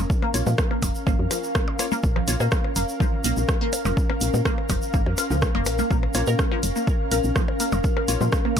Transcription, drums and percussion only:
0.10 kick, shaker
0.22 percussion blips
0.34 open hi-hat, shaker
0.47 percussion blips, shaker
0.58 kick, cross-stick, shaker
0.71 percussion blips
0.82 kick, open hi-hat, percussion blips, shaker
0.95 shaker
1.07 kick, percussion blips, shaker
1.31 open hi-hat, percussion blips, shaker
1.44 shaker
1.55 kick, cross-stick, shaker
1.68 percussion blips
1.79 open hi-hat, percussion blips, shaker
1.92 percussion blips, shaker
2.03 kick, shaker
2.16 percussion blips
2.28 open hi-hat, shaker
2.40 percussion blips, shaker
2.51 kick, cross-stick, shaker
2.64 percussion blips
2.76 open hi-hat, shaker
2.89 shaker
3.00 kick, shaker
3.24 open hi-hat, shaker
3.37 shaker
3.49 kick, cross-stick, shaker
3.73 open hi-hat, percussion blips, shaker
3.85 percussion blips, shaker
3.97 kick, shaker
4.10 percussion blips
4.21 open hi-hat, shaker
4.34 percussion blips, shaker
4.45 kick, cross-stick, shaker
4.58 percussion blips
4.69 kick, open hi-hat, percussion blips, shaker
4.82 shaker
4.94 kick, shaker
5.06 percussion blips
5.18 open hi-hat, percussion blips, shaker
5.31 shaker
5.42 kick, cross-stick, shaker
5.55 percussion blips
5.66 open hi-hat, percussion blips, shaker
5.79 percussion blips, shaker
5.91 kick, shaker
6.03 percussion blips
6.14 open hi-hat, percussion blips, shaker
6.27 shaker
6.39 kick, cross-stick, shaker
6.51 percussion blips
6.63 open hi-hat, shaker
6.76 shaker
6.87 kick, shaker
7.12 open hi-hat, shaker
7.24 shaker
7.36 kick, cross-stick, shaker
7.48 percussion blips
7.60 open hi-hat, shaker
7.72 percussion blips, shaker
7.84 kick, shaker
7.97 percussion blips
8.08 open hi-hat, shaker
8.21 percussion blips, shaker
8.32 kick, cross-stick, shaker
8.45 percussion blips
8.57 kick, open hi-hat, percussion blips

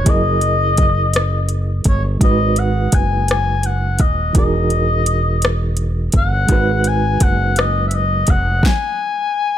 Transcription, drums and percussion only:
0.06 kick, closed hi-hat
0.41 closed hi-hat
0.77 kick, closed hi-hat
1.13 cross-stick, closed hi-hat
1.49 closed hi-hat
1.84 kick, closed hi-hat
2.21 kick, closed hi-hat
2.56 closed hi-hat
2.92 kick, closed hi-hat
3.28 cross-stick, closed hi-hat
3.63 closed hi-hat
3.99 kick, closed hi-hat
4.35 kick, closed hi-hat
4.70 closed hi-hat
5.06 closed hi-hat
5.42 cross-stick, closed hi-hat
5.77 closed hi-hat
6.12 kick, closed hi-hat
6.48 kick, closed hi-hat
6.84 closed hi-hat
7.20 kick, closed hi-hat
7.56 cross-stick, closed hi-hat
7.91 closed hi-hat
8.27 kick, closed hi-hat
8.63 kick, snare

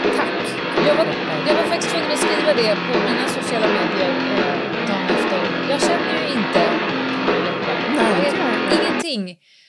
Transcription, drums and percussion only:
0.04 snare, ride
0.21 kick, ride
0.40 kick, ride
0.57 kick, ride
0.76 snare, ride
0.94 ride
1.12 kick, ride
1.32 ride
1.49 snare, ride
1.66 kick, ride
1.84 kick, ride
2.02 kick, ride
2.21 snare, ride
2.40 ride
2.57 kick, ride
2.76 ride
2.93 snare, ride
3.10 kick, ride
3.29 kick, ride
3.46 kick, ride
3.63 snare, ride
3.82 ride
4.00 kick, ride
4.20 ride
4.37 snare, ride
4.55 kick, ride
4.72 kick, ride
4.90 kick, ride
5.08 snare, ride
5.27 ride
5.45 kick, ride
5.63 ride
5.81 snare, ride
5.99 kick, ride
6.17 kick, ride
6.35 kick, ride
6.54 snare, ride
6.72 ride
6.89 kick, ride
7.08 ride
7.19 snare
7.27 snare, ride
7.44 kick, ride
7.62 kick, ride
7.81 kick, ride
8.00 snare, ride
8.17 ride
8.35 kick, ride
8.53 ride
8.70 snare, ride
8.90 kick, ride

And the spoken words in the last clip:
Tack Camilla jag, var, Läckberg. jag var faktiskt tvungen att skriva det på mina sociala medier eh, dagen efter. Jag känner ju inte Camilla Läckberg. Nej, jag inte jag heller. ingenting